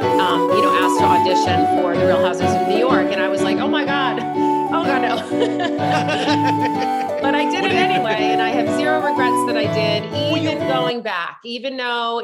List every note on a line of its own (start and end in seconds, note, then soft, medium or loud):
0.01 0.10 B2 medium
0.01 0.10 F#3 medium
0.01 0.10 D4 medium
0.01 0.10 F#4 medium
0.01 0.16 A4 medium
0.01 0.34 A4 medium
0.01 0.08 B4 medium
0.01 0.31 A5 loud
0.10 0.19 D4 medium
0.10 0.19 F#4 medium
0.10 0.18 B4 medium
0.17 0.26 F#3 medium
0.17 0.27 D4 medium
0.17 0.27 F#4 medium
0.17 0.32 A4 medium
0.22 0.26 B4 medium
0.27 0.50 D4 soft
0.27 0.50 F#4 soft
0.27 0.50 B4 soft
0.27 0.36 C#6 medium
0.34 0.48 B4 medium
0.34 0.49 B4 medium
0.34 0.49 B5 loud
0.48 0.58 B2 medium
0.48 0.59 F#3 medium
0.48 0.59 D4 medium
0.48 0.59 F#4 loud
0.48 0.82 C#5 medium
0.48 0.65 C#5 medium
0.48 0.80 C#6 loud
0.52 0.57 B4 medium
0.58 0.68 D4 medium
0.58 0.68 F#4 medium
0.58 0.67 B4 medium
0.66 0.75 F#3 medium
0.66 0.76 D4 medium
0.66 0.76 F#4 medium
0.66 0.82 C#5 medium
0.71 0.74 B4 medium
0.75 0.98 D4 soft
0.75 0.99 F#4 medium
0.75 0.98 B4 medium
0.82 0.96 B4 medium
0.82 0.97 B4 medium
0.82 0.97 B5 loud
0.96 1.06 F#2 medium
0.96 1.07 E3 medium
0.96 1.07 A3 medium
0.96 1.07 D4 medium
0.96 1.07 E4 medium
0.96 1.27 A4 medium
0.96 1.29 A4 medium
0.96 1.29 A5 loud
1.00 1.06 F#4 medium
1.07 1.14 A3 soft
1.07 1.15 D4 medium
1.07 1.16 E4 medium
1.07 1.15 F#4 medium
1.15 1.23 A3 medium
1.15 1.23 D4 medium
1.15 1.23 E4 medium
1.15 1.21 F#4 medium
1.22 1.46 A3 soft
1.22 1.46 D4 soft
1.22 1.46 E4 soft
1.22 1.45 F#4 soft
1.28 1.43 A4 medium
1.28 1.46 A4 medium
1.28 1.46 A5 medium
1.44 1.54 F#2 medium
1.44 1.54 E3 medium
1.44 1.55 A3 medium
1.44 1.55 D4 medium
1.44 1.55 E4 medium
1.44 1.75 F#4 medium
1.44 1.79 F#4 medium
1.44 1.54 F#4 medium
1.44 1.79 F#5 loud
1.55 1.62 A3 medium
1.55 1.63 D4 medium
1.55 1.64 E4 medium
1.55 1.63 F#4 medium
1.63 1.71 A3 medium
1.63 1.71 D4 medium
1.63 1.70 E4 medium
1.63 1.69 F#4 medium
1.70 1.94 A3 soft
1.70 1.94 D4 medium
1.70 1.94 E4 medium
1.70 1.93 F#4 medium
1.77 1.92 D4 medium
1.77 1.94 D4 medium
1.77 1.95 D5 medium
1.93 2.02 F#2 medium
1.93 2.02 C#3 medium
1.93 2.03 F#3 medium
1.93 2.02 A3 loud
1.93 2.23 C#4 medium
1.93 2.24 C#4 medium
1.93 2.02 C#4 medium
1.93 2.00 F#4 loud
1.93 2.26 C#5 loud
2.01 2.08 F#3 medium
2.01 2.09 A3 medium
2.01 2.10 C#4 medium
2.01 2.10 F#4 medium
2.09 2.18 F#3 medium
2.09 2.17 A3 medium
2.09 2.16 C#4 medium
2.09 2.15 F#4 medium
2.16 2.40 F#3 soft
2.16 2.40 A3 soft
2.16 2.40 C#4 soft
2.16 2.40 F#4 soft
2.40 2.49 F#2 medium
2.40 2.50 C#3 medium
2.40 2.49 F#3 medium
2.40 2.49 A3 medium
2.40 2.48 C#4 medium
2.40 2.71 F#4 medium
2.40 2.75 F#4 medium
2.40 2.46 F#4 medium
2.40 2.77 F#5 loud
2.48 2.55 F#3 soft
2.48 2.56 A3 soft
2.48 2.57 C#4 medium
2.48 2.57 F#4 medium
2.56 2.65 F#3 medium
2.56 2.65 A3 medium
2.56 2.64 C#4 medium
2.56 2.63 F#4 medium
2.64 2.88 F#3 medium
2.64 2.88 A3 medium
2.64 2.89 C#4 medium
2.64 2.88 F#4 medium
2.75 2.89 E4 medium
2.75 2.90 E5 medium
2.89 2.98 D3 medium
2.89 2.98 F#3 medium
2.89 2.97 A3 medium
2.89 3.51 D4 medium
2.89 2.96 D4 medium
2.89 3.51 D4 medium
2.89 2.95 F#4 loud
2.89 3.45 D5 loud
2.96 3.05 A3 medium
2.96 3.06 D4 soft
2.96 3.06 F#4 medium
3.05 3.14 F#3 medium
3.05 3.14 A3 medium
3.05 3.15 D4 medium
3.05 3.13 F#4 medium
3.14 3.37 A3 soft
3.14 3.38 D4 soft
3.14 3.37 F#4 soft
3.37 3.46 D3 medium
3.37 3.46 F#3 medium
3.37 3.47 A3 loud
3.37 3.46 D4 medium
3.37 3.45 F#4 loud
3.46 3.56 A3 medium
3.46 3.55 D4 medium
3.46 3.55 F#4 medium
3.55 3.63 F#3 medium
3.55 3.64 A3 medium
3.55 3.63 D4 medium
3.55 3.62 F#4 medium
3.63 3.86 A3 medium
3.63 3.86 D4 medium
3.63 3.86 F#4 medium
3.70 3.85 D5 medium
3.85 4.37 D3 medium
3.85 4.17 F#3 medium
3.85 4.18 A3 medium
3.85 4.20 D4 medium
3.85 4.19 F#4 medium
3.85 4.16 F#5 medium
4.18 4.33 F#3 medium
4.18 4.34 A3 soft
4.18 4.35 D4 medium
4.18 4.33 F#4 medium
4.18 4.35 F#5 medium
4.34 4.82 D3 soft
4.34 4.68 F#3 medium
4.34 4.68 A3 medium
4.34 4.69 D4 medium
4.34 4.67 F#4 medium
4.34 4.68 A5 loud
4.67 4.83 D4 soft
4.67 4.82 F#4 soft
4.67 4.82 G5 medium
4.71 4.83 A3 soft
4.82 5.15 B2 medium
4.82 5.13 F#3 medium
4.82 5.15 B3 medium
4.82 5.17 D4 medium
4.82 5.16 F#4 medium
4.82 5.13 F#5 medium
5.15 5.30 F#3 medium
5.15 5.30 B3 soft
5.15 5.29 D4 medium
5.15 5.29 F#4 medium
5.15 5.21 E5 medium
5.30 5.64 B2 medium
5.30 5.64 F#3 medium
5.30 5.63 B3 medium
5.30 5.63 D4 medium
5.30 5.60 F#4 medium
5.30 5.43 D5 medium
5.42 5.54 E5 medium
5.52 5.63 D5 medium
5.61 5.78 B3 soft
5.61 5.78 D4 soft
5.61 5.77 F#4 soft
5.61 5.78 D5 medium
5.77 6.11 A2 medium
5.77 6.12 D3 medium
5.77 6.08 E3 medium
5.77 6.10 A3 medium
5.77 6.11 D4 medium
5.77 6.12 A4 medium
5.77 6.10 F#5 loud
6.09 6.26 E3 medium
6.09 6.25 A3 medium
6.09 6.25 D4 medium
6.09 6.24 A4 medium
6.09 6.28 F#5 medium
6.25 6.60 A2 medium
6.25 6.64 D3 medium
6.25 6.59 E3 medium
6.25 6.60 A3 medium
6.25 6.59 D4 medium
6.25 6.57 A4 medium
6.25 6.59 A5 loud
6.58 6.73 E3 soft
6.58 6.74 A3 soft
6.58 6.73 D4 medium
6.58 6.74 A4 medium
6.58 6.77 A5 loud
6.74 7.04 G3 medium
6.74 7.05 B3 medium
6.74 7.07 D4 medium
6.74 7.07 A4 medium
6.74 7.11 G5 loud
7.06 7.22 G3 soft
7.06 7.21 B3 soft
7.06 7.21 D4 medium
7.06 7.20 A4 soft
7.06 7.25 D5 medium
7.21 7.56 G3 medium
7.21 7.56 B3 medium
7.21 7.55 D4 medium
7.21 7.53 A4 medium
7.21 7.57 A5 loud
7.55 7.70 B3 soft
7.55 7.70 D4 soft
7.55 7.70 A4 medium
7.55 7.72 G5 medium
7.69 8.18 D3 medium
7.69 8.01 F#3 medium
7.69 8.01 A3 medium
7.69 8.03 D4 medium
7.69 8.03 F#4 medium
7.69 8.05 F#5 loud
8.02 8.17 F#3 soft
8.02 8.17 A3 soft
8.02 8.16 D4 medium
8.02 8.16 F#4 medium
8.02 8.20 E5 medium
8.17 8.65 D3 medium
8.17 8.52 F#3 medium
8.17 8.51 A3 medium
8.17 8.52 D4 medium
8.17 8.49 F#4 medium
8.17 8.50 F#5 loud
8.50 8.67 A3 soft
8.50 8.67 D4 soft
8.50 8.66 F#4 soft
8.50 8.68 D5 medium
8.66 8.99 B2 medium
8.66 8.98 F#3 medium
8.66 8.99 B3 medium
8.66 9.01 D4 medium
8.66 9.01 F#4 medium
8.66 8.85 E5 loud
8.86 9.00 F#5 medium
8.99 9.15 F#3 soft
8.99 9.16 B3 soft
8.99 9.15 D4 medium
8.99 9.15 F#4 medium
8.99 9.18 A5 loud
9.16 9.50 B2 medium
9.16 9.49 F#3 medium
9.16 9.49 B3 medium
9.16 9.48 D4 medium
9.16 9.46 F#4 medium
9.16 9.49 B5 loud
9.48 9.64 B3 soft
9.48 9.64 D4 medium
9.48 9.63 F#4 medium
9.48 9.66 D5 medium
9.63 9.96 A2 medium
9.63 9.98 D3 medium
9.63 9.94 E3 medium
9.63 9.96 A3 medium
9.63 9.96 E4 medium
9.63 9.98 A4 medium
9.63 9.97 E5 loud
9.95 10.11 E3 medium
9.95 10.10 A3 soft
9.95 10.11 E4 medium
9.95 10.10 A4 medium
10.11 10.45 A2 medium
10.11 10.48 D3 medium
10.11 10.45 E3 medium
10.11 10.46 A3 medium
10.11 10.44 E4 medium
10.11 10.44 A4 medium
10.11 10.32 D5 medium
10.30 10.44 E5 medium
10.44 10.59 E3 soft
10.44 10.59 A3 soft
10.44 10.59 E4 soft
10.44 10.60 A4 medium
10.44 10.61 D5 medium
10.59 10.91 D3 medium
10.59 10.91 E3 medium
10.59 10.91 A3 medium
10.59 10.91 E4 medium
10.59 10.91 F#4 medium
10.59 10.91 E5 loud